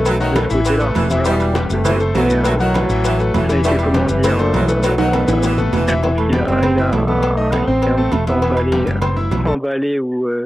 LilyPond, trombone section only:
\new Staff \with { instrumentName = "Trombone section" } { \clef bass \time 4/4 \key e \minor \tempo 4 = 201 << { a4 r2. | g4 r8 a4. b4 | a8 fis2. r8 | a8 g4 e4 d8 e4 |
fis8 b2. r8 | r1 | r1 | r1 | } \\ { dis4 r2. | b,4 r8 c4. e4 | dis8 a,2. r8 | d8 b,4 a,4 fis,8 a,4 |
a,8 dis4. r2 | r1 | r1 | r1 | } >> }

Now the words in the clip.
de ce côté-là. Voilà, je pense que ça a été euh, ça a été comment dire. je pense qu'il a il a il s'est un petit peu emballé emballé ou